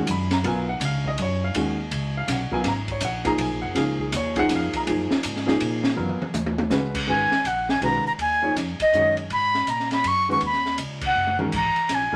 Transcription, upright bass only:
0.07 F#2
0.43 B1
0.80 C#2
1.18 F#2
1.55 D#2
1.91 C#2
2.27 B1
2.51 muted upright bass stroke
2.64 G#1
3.01 A#1
3.38 B1
3.50 A#1
3.63 F#1
3.75 C#2
4.12 D#2
4.50 F2
4.73 muted upright bass stroke
4.88 F#2
5.11 muted upright bass stroke
5.25 G#2
5.61 A#2
5.98 F#2
6.22 muted upright bass stroke
6.34 D#2
6.71 C#2
7.08 G#1
7.31 muted upright bass stroke
7.44 A#1
7.81 B1
8.05 muted upright bass stroke
8.18 D#2
8.55 F2
8.79 muted upright bass stroke
8.93 F#2
9.30 G#2
9.67 A#2
10.04 F#2
10.41 D#2
10.78 C#2
11.15 F#1
11.52 G#1
11.76 muted upright bass stroke
11.90 A#1
12.13 muted upright bass stroke

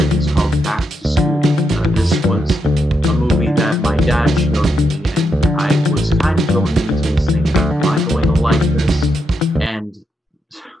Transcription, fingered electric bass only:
Already playing: D2
1.05 D2
1.17 D3
1.70 A1
1.97 F2
2.24 G2
2.38 D2
2.65 D2
3.31 D2
3.46 D3
3.84 D2
5.32 D2
5.44 D3
5.96 A1
6.23 F2
6.49 G2
6.65 D2
6.91 D2
7.56 D2
7.71 D3
8.11 D2
9.55 D2

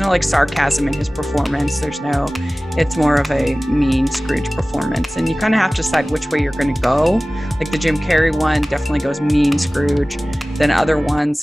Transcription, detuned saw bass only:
0.12 G1
1.01 C2
2.36 F2
2.72 D2
2.80 A1
3.70 A1
4.59 D1
5.71 D1
6.39 G1
7.28 G1
8.18 C2
9.52 F2
9.89 D2
9.97 A1
10.86 A1

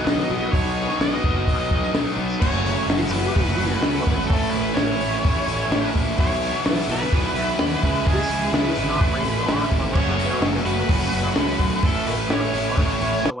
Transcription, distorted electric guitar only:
Already playing: B2 D#4
0.07 F#3
0.30 B3
0.54 B2
0.76 D#4
1.00 F#3
1.24 B2
1.46 F#3
1.70 D#4
1.94 F#3
2.18 B3
2.40 F#3 A3 C#4 F#4
2.65 A3 C#4 F#4
2.88 F#3 A3 C#4 F#4
3.10 F#3 A3 C#4 F#4
3.33 F#3 A3 C#4 F#4
3.58 A3 C#4 F#4
3.80 F#3 A3 C#4 F#4
4.06 A3 C#4 F#4
4.28 A2 E3 A3 C#4 E4
4.51 A3 C#4 E4
4.74 E3 A3 C#4 E4
4.99 A2 E3 A3 C#4 E4
5.22 E3 A3 C#4 E4
5.45 A3 C#4 E4
5.68 A2 E3 A3 C#4 E4
5.93 A3 C#4 E4
6.16 B2 E3 F#3 B3 E4
6.40 F#3 B3 E4
6.64 E3 F#3 B3 E4
6.89 B2 E3 F#3 B3 E4
7.11 E3 F#3 B3 E4
7.34 F#3 B3 E4
7.58 B2 E3 F#3 B3 E4
7.82 C#3 G#3 C#4 E4
8.05 C#3 G#3 C#4 E4
8.28 G#3 C#4 E4
8.51 C#3 G#3 C#4 E4
8.74 C#3 G#3 C#4 E4
8.98 A2 E3 A3 C#4 E4
9.22 A3 C#4 E4
9.45 A2 E3 A3 C#4 E4
9.70 A3 C#4 E4
9.93 F#3 A3 C#4 F#4
10.16 A3 C#4 F#4
10.40 F#3 A3 C#4 F#4
10.65 F#3 A3 C#4 F#4
10.88 F#3 A3 C#4 F#4
11.12 A3 C#4 F#4
11.35 F#3 A3 C#4 F#4
11.59 A3 C#4 F#4
11.82 A2 E3 A3 C#4 E4
12.05 A3 C#4 E4
12.28 E3 A3 C#4 E4
12.53 A2 E3 A3 C#4 E4
12.77 E3 A3 C#4 E4
13.00 A3 C#4 E4
13.23 A2 E3 A3 C#4 E4

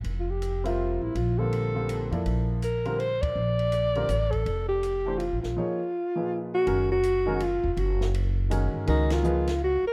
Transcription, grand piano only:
0.64 G3 C4 F4 A#4 E5
1.39 D3 G3 A#3 C4 F4
1.74 D3 G3 A#3 C4 F4
2.11 F3 A#3 E4 A4 D5
2.85 D3 G3 C4 F4 A#4
3.95 D3 G3 C4 F4 A#4
5.06 E3 A3 D4 G4 C5
5.57 F3 A#3 D#4 G#4 C#5
6.16 A#2 F3 D#4 G#4 B4
6.66 D#3 G#3 C#4 F#4 A#4
7.26 D#3 G#3 C#4 F#4 A#4
8.50 D#3 G#3 C#4 F#4 A#4
8.87 D#3 G#3 C#4 F#4 A#4
9.23 F3 A#3 D#4 G#4 B4

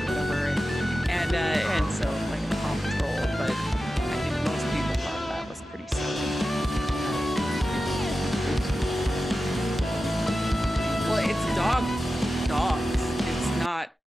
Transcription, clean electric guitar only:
0.08 F#3 A#3 C#4 F#4
0.32 muted clean electric guitar stroke
0.57 F#3 A#3 C#4 F#4
0.82 muted clean electric guitar stroke
1.06 muted clean electric guitar stroke
1.30 F#3 A#3 C#4 F#4
1.53 muted clean electric guitar stroke
1.79 muted clean electric guitar stroke
2.02 E3 A3 C#4 E4
2.27 muted clean electric guitar stroke
2.50 E3 A3 C#4 E4
2.74 muted clean electric guitar stroke
2.99 muted clean electric guitar stroke
3.23 E3 A3 C#4 E4
3.47 muted clean electric guitar stroke
3.72 muted clean electric guitar stroke
3.96 E3 G3 B3 F#4
4.21 muted clean electric guitar stroke
4.45 E3 G3 B3 F#4
4.70 muted clean electric guitar stroke
5.92 D3 A3 D4 F#4
6.16 A3 D4 F#4
6.39 D3 A3 D4 F#4
6.64 A3 D4 F#4
6.88 D3 A3 D4 F#4
7.14 A3 D4 F#4
7.36 D3 A3 D4 F#4
7.61 F#2 C#3 F#3 A#3 C#4 F#4
7.85 F#2 C#3 F#3 A#3 C#4 F#4
8.09 F#3 A#3 C#4 F#4
8.32 F#2 C#3 F#3 A#3 C#4 F#4
8.57 F#3 A#3 C#4 F#4
8.80 F#3 A#3 C#4 F#4
9.05 F#3 A#3 C#4 F#4
9.29 F#2 C#3 F#3 A#3 C#4 F#4
9.55 F#3 A#3 C#4 F#4
9.79 A2 E3 A3 C#4 E4
10.03 A3 C#4 E4
10.27 A2 E3 A3 C#4 E4
10.51 A3 C#4 E4
10.75 E3 A3 C#4 E4
10.99 A3 C#4 E4
11.23 A2 E3 A3 C#4 E4
11.48 A3 C#4 E4
11.71 E2 B2 E3 G3 B3 F#4
11.96 E3 G3 B3 F#4
12.20 E2 B2 E3 G3 B3 F#4
12.45 E3 G3 B3 F#4
12.69 E3 G3 B3 F#4
12.96 E3 G3 B3 F#4
13.19 E2 B2 E3 G3 B3 F#4
13.44 E3 G3 B3 F#4

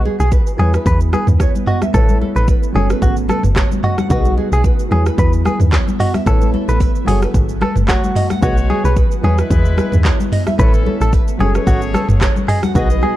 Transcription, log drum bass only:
0.20 B1
0.59 E2
0.86 E2
1.28 D#2
1.94 A1
2.36 A1
2.75 F#1
3.02 G#1
3.44 F#1
4.10 B1
4.52 B1
4.91 E2
5.18 E2
5.60 D#2
6.26 A1
6.68 A1
7.07 F#1
7.34 G#1
7.76 F#1
8.43 B1
8.84 B1
9.24 E2
9.50 E2
9.93 D#2
10.59 A1
11.01 A1
11.40 F#1
11.67 G#1
12.09 F#1
12.75 B1

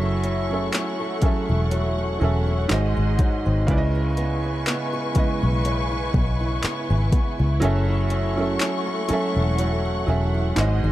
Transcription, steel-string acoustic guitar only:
Already playing: F#3
0.02 E4
0.24 C#4
0.51 E4
0.74 C#4
1.00 A4
1.22 C#4
1.49 E4
1.72 F#3
1.98 E4
2.21 C#4
2.47 E4
2.70 G#2
2.97 D#4
3.19 F#3
3.46 C4
3.68 C#3
3.95 E4
4.18 B3
4.44 E4
4.67 B3
4.93 G#4
5.16 B3
5.43 E4
5.65 C#3
5.92 E4
6.14 B3
6.41 E4
6.63 B3
6.90 G#4
7.13 B3
7.39 E4
7.62 F#3
7.89 E4
8.11 C#4
8.38 E4
8.60 C#4
8.87 A4
9.10 C#4
9.36 E4
9.59 F#3
9.85 E4
10.08 C#4
10.34 E4
10.57 G#2
10.84 D#4

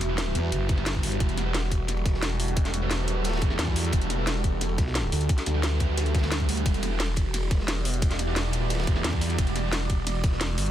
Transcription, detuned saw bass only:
0.01 E1
1.20 E1
2.06 E1
3.01 D#1
3.28 D1
3.93 E1
5.12 D2
5.46 D2
6.66 E1
7.51 E1
8.46 D#1
8.73 D1
9.38 E1
10.24 E1
10.58 G1

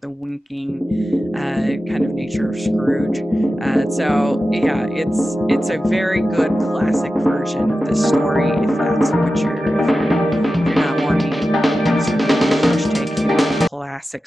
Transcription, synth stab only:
8.03 A#3 D4 D#4 G4
8.35 A#3 D4 D#4 G4
8.79 A#3 D4 D#4 G4
9.12 A#3 D4 D#4 A#4
9.79 A#3 D4 D#4 G4
10.10 A#3 D4 D#4 G4
11.54 A#3 D4 D#4 G4
11.85 A#3 D4 D#4 G4
12.29 A#3 D4 D#4 G4
12.63 A#3 D4 D#4 A#4
13.29 A#3 D4 D#4 G4
13.61 A#3 D4 D#4 G4

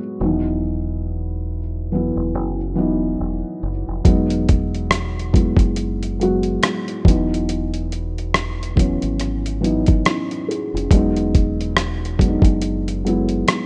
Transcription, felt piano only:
Already playing: F#3 G#3 B3 F#4
0.20 D#3 F#3 B3 D#4
0.26 E3
1.92 E3 F#3 B3 E4
2.75 E3 F#3 B3 D#4
4.05 F#3 G#3 B3 D#4
5.33 F#3 G#3 B3 E4
6.20 F#3 G#3 B3 F#4
7.05 E3 F#3 B3 D#4
8.76 E3 F#3 B3 C#4
9.61 E3 F#3 B3 D#4
10.07 C#4 E4
10.48 E4 G#4
10.74 C#4 E4
10.91 F#3 G#3 B3 D#4
12.19 F#3 G#3 B3 D4
12.28 D#4
13.05 F#3 G#3 B3 E4

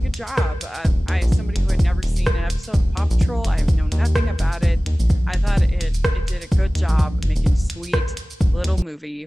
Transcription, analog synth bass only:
0.85 D#1
1.08 D#2
1.22 A#1
1.56 F#1
1.69 D#1
2.03 D#1
2.74 D#1
2.97 D#2
3.11 A#1
3.45 F#1
3.58 D#1
3.92 D#2
4.39 F#1
4.63 D#1
4.86 D#2
5.00 A#1
5.34 F#1
5.47 D#1
5.81 D#1
6.52 D#1
6.75 D#2
6.88 A#1
7.22 F#1
7.36 D#1
8.41 D#1
8.64 D#2
8.77 A#1

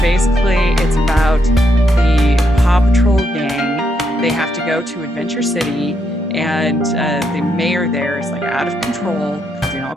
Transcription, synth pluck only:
Already playing: A#3 D#4 G4 G5
0.16 A#4
0.37 D5
0.56 G4
0.76 D#4
0.97 D4
1.57 G5
1.77 D5
1.97 A#4
2.18 G4
2.38 D4
2.58 A#3
3.19 G5
3.38 D5
3.58 A#4
3.78 G4
3.99 D4
4.19 A#3
4.79 A#5
4.99 G5
5.19 G4
5.40 F4
5.60 A#3
5.80 G3
6.40 A#5
6.61 G5
6.80 G4
7.01 F4
7.21 A#3
7.41 G3
8.01 A#5
8.21 G5
8.42 G4
8.61 F4
8.81 A#3
9.02 G3

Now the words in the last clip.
basically it's about the Paw Patrol gang. They have to go to Adventure City, and uh, the mayor there is like out of control, causing all